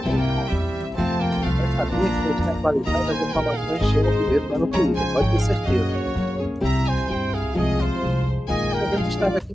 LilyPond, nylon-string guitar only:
\new Staff \with { instrumentName = "Nylon-string guitar" } { \time 2/4 \key bes \major \tempo 4 = 128 <c g c' e' g'>4 <g c' e' g'>4 | <f, c f a c' f'>4 <f a c' f'>4 | <bes, f bes d' f'>4 <f bes d' f'>4 | \key ees \major <ees bes ees' g'>4 <ees bes ees' g'>4 |
<aes, ees aes c' ees' aes'>4 <aes c' ees' aes'>8 <aes c' ees' aes'>8 | <des f aes ees' aes'>4 <f aes ees' aes'>4 | <ges bes des' aes'>4 <ges bes des' aes'>8 <bes des' aes'>8 | <c g c' e' g'>4 <g c' e' g'>4 |
<c f aes f' aes'>4 <f aes f' aes'>4 | <bes, ees aes ees' f'>4 <f aes d' f'>8 <f aes d' f'>8 | }